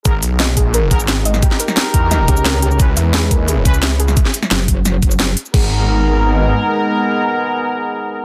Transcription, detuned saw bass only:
X:1
M:4/4
L:1/8
Q:1/4=175
K:G#m
V:1 name="Detuned saw bass" clef=bass
G,,, B,,,2 A,,,2 G,,,3 | z3 E,,2 z3 | C,, E,,2 D,,2 C,,3 | z8 |
G,,,6 z2 | z8 |]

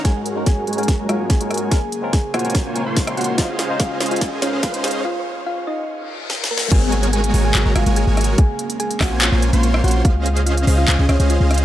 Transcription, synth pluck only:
X:1
M:4/4
L:1/16
Q:1/4=144
K:Abmix
V:1 name="Synth pluck"
[Aa]3 z [Aa]2 z [Aa]2 z [Ff] z [Aa]3 z | [Aa]3 z [Aa] z [Gg] z6 z [Gg] z | [Ff]3 z [Ff]2 z [Ff]2 z [Dd] z [Ff]3 z | [Ff]3 z [Ff] z [Ee] z6 z [B,B] z |
[Aa]3 z [Aa]2 z [Aa]2 z [Ff] z [Aa]3 z | [Aa]3 z [Aa] z [Gg] z6 z [Gg] z | [Ff]3 z [Ff]2 z [Ff]2 z [Dd] z [Ff]3 z |]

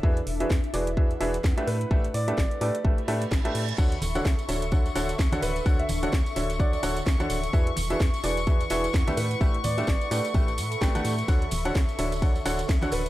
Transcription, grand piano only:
X:1
M:4/4
L:1/16
Q:"Swing 16ths" 1/4=128
K:D
V:1 name="Grand piano"
z12 z2 B2 | z2 d6 z8 | z12 z2 B2 | z e2 z4 z d d z6 |
z12 z2 B2 | z2 d6 z8 | z12 z2 B2 |]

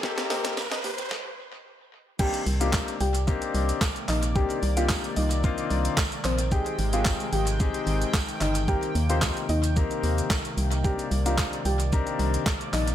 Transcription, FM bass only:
X:1
M:4/4
L:1/16
Q:1/4=111
K:Cm
V:1 name="FM bass" clef=bass
A,,,2 E,, E,,3 E,,2 z8 | z2 C,,4 C,,4 C,,2 z2 B,,,2- | B,,,2 C,,4 C,,4 C,,2 z2 B,,,2- | B,,,2 A,,,4 A,,,4 A,,,2 z2 G,,,2- |
G,,,2 E,,4 E,,4 E,,2 z2 C,,2- | C,,2 C,,4 C,,4 C,,2 z2 B,,,2 |]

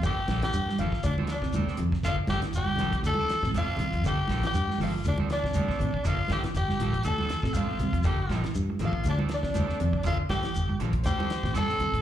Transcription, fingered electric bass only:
X:1
M:4/4
L:1/16
Q:"Swing 16ths" 1/4=120
K:Gdor
V:1 name="Fingered electric bass" clef=bass
G,,,2 B,,, z G,,2 G,,,2 D,,4 D,, z F,, z | G,,, z G,,, z G,,,2 C,,2 D,,2 z A,,,3 C,, F,, | G,,,2 B,,, z G,,2 G,,,2 D,,4 D,, z A,,, z | G,,, z G,,, z G,,,2 B,,,2 D,,2 z A,,,3 C,, F,, |
G,,,2 B,,, z G,,2 A,,,2 D,,4 D,, z F,, z | G,,, z G,,, z G,,,2 B,,,2 D,,2 z A,,,3 C,, A,,, |]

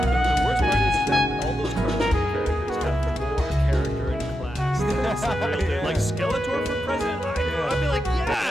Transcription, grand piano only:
X:1
M:3/4
L:1/8
Q:"Swing" 1/4=172
K:F#mix
V:1 name="Grand piano"
z3 [D,G,CF] z2 | [D,G,CF]3 z [F,B,EA] z | z [A,DGB] z [A,DGB] z2 | z3 [G,CFA]3 |
z3 [F,B,EG]3 | z3 [E,A,DF]3 | z [A,DGc] z [A,DGd] z2 | z4 z [A,DGc] |]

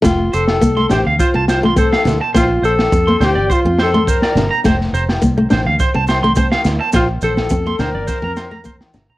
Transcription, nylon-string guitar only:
X:1
M:4/4
L:1/16
Q:1/4=104
K:F
V:1 name="Nylon-string guitar"
A,2 z2 B, A, D2 z C2 A, C2 E2 | B,2 z3 B, D2 z C2 A, z2 D2 | A,2 z2 B, A, D2 z C2 A, C2 E2 | z4 C B, D2 z C2 A, B,2 D2 |]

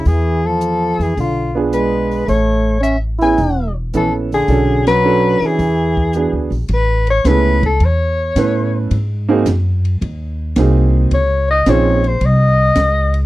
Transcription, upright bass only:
X:1
M:4/4
L:1/8
Q:"Swing" 1/4=108
K:A
V:1 name="Upright bass" clef=bass
E,,3 =F,, B,,,4 | A,,,4 E,,,2 _B,,,2 | B,,,3 z E,,2- (3E,, D,, _B,,, | A,,,2 C,,2 E,,2 A,,2 |
G,,2 F,,2 ^D,,2 ^B,,,2 | C,,2 _B,,,2 ^B,,,2 C,,2 |]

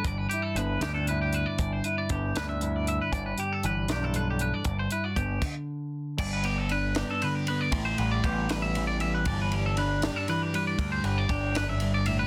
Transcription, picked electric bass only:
X:1
M:6/8
L:1/8
Q:3/8=78
K:G
V:1 name="Picked electric bass" clef=bass
G,,, z G,,, D,,3 | G,,, z G,,, D,,3 | G,,, z G,,, B,,,3 | G,,, z G,,, z3 |
G,,,4 z2 | A,,, A,,, A,,,4 | G,,,4 z2 | D,, G,,, G,,,4 |]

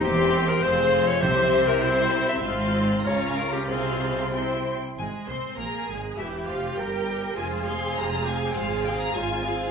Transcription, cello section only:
X:1
M:2/4
L:1/8
Q:1/4=100
K:Fm
V:1 name="Cello section"
=E,,2 F,,2 | C,4 | A,,2 D,2 | C,3 z |
z2 A2 | G2 B2 | A4 | A2 F2 |]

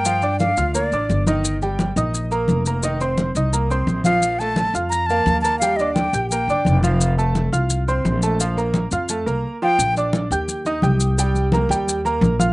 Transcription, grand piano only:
X:1
M:4/4
L:1/8
Q:1/4=173
K:Bb
V:1 name="Grand piano"
[F,Ff] [Ddd']2 [Fff'] [B,Bb] [Ddd']2 [E,Ee]- | [E,Ee] [G,Gg]2 [Eee']2 [B,Bb]2 [B,Bb] | [E,Ee] [Ccc']2 [Eee'] [B,Bb] [Ccc']2 [F,Ff]- | [F,Ff] [A,Aa]2 [Fff']2 [B,Bf]2 [B,Bb] |
[G,Gg] [Ddd']2 [Ggg'] [B,Bb] [Ddd']2 [F,Ff]- | [F,Ff] [A,Aa]2 [Fff']2 [Ccc']2 [A,Aa] | [F,Ff] [B,Bb]2 [Fff'] [A,Aa] [B,Bb]2 [F,Ff] | z [Ddd']2 [Ggg']2 [Eee'] [Ggg']2 |
[G,Gg]2 [B,Bb] [G,Gg]2 [B,Bb]2 [Fff'] |]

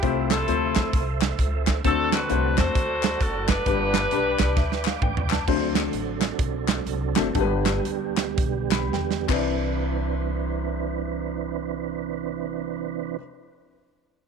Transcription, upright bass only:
X:1
M:4/4
L:1/8
Q:"Swing" 1/4=129
K:C
V:1 name="Upright bass" clef=bass
C,,2 D,,2 C,,2 _D,,2 | D,,2 C,, E,, D,,2 ^F,,,2 | G,,,2 B,,, C,, D,,2 _D,,2 | D,,2 A,,,2 B,,,2 C,, ^F,,, |
G,,,2 D,,2 B,,,2 E,, C,,- | C,,8- | C,,8 |]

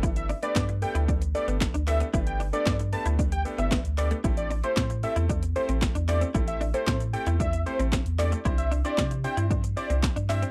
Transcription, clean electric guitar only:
X:1
M:4/4
L:1/16
Q:1/4=114
K:Am
V:1 name="Clean electric guitar"
E z D z B, z2 E D z2 B, z D z B, | E z D z B, z2 E D z2 B, B, z2 A, | E z D z C z2 E D z2 C z D z C | E z D z C z2 E D z2 C C z2 A, |
E z D z C z2 E D z2 C z D z C |]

